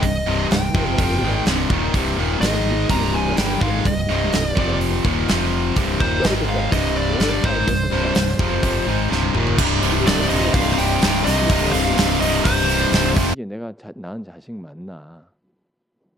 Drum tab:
CC |----------------|----------------|----------------|----------------|
HH |o---o---o---o---|o---o---o---o---|o---o---o---o---|o---o---o---o---|
SD |----o-------o---|----oo------o---|----o-------o---|----o-------o---|
T1 |----------------|----------------|----------------|----------------|
T2 |----------------|----------------|----------------|----------------|
FT |----------------|----------------|----------------|----------------|
BD |o-----o-o-----o-|o-------o-----o-|o-----o---o-----|o-o-----o-----o-|

CC |----------------|x---------------|----------------|
HH |o---o---o-------|--o-o-o-o-o-o-o-|o-o-o-o-o-o-o-o-|
SD |----oo------o---|----o-------o-o-|----o-------o-o-|
T1 |-------------o--|----------------|----------------|
T2 |--------------o-|----------------|----------------|
FT |---------------o|----------------|----------------|
BD |o-----o-o-------|o-------o-------|o-------o-----o-|